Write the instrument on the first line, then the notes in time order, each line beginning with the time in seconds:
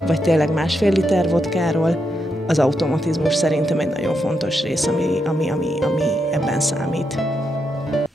nylon-string guitar
Already playing: G2 E5
0.02 C#4
0.22 A4
0.41 A3
0.62 F2
0.84 D4
1.03 A4 D5
1.24 A3
1.46 A2 A4
1.66 D4
1.89 F4
2.10 F3
2.31 A2
2.56 C#4
2.78 E4 A4
3.03 E3
3.18 D3 F3
3.23 D4 D5
4.05 C5
4.77 D3 G3
4.82 E4 A#4
5.82 C5
6.01 D5
6.36 C#3 A3
6.40 E4 G5
7.12 C#3 A3
7.17 E4 E5
7.87 D3 A3
7.92 F4 D5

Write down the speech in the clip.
vagy tényleg másfél liter vodkáról, az automatizmus szerintem egy nagyon fontos rész, ami, ami, ami, ami ebben számít.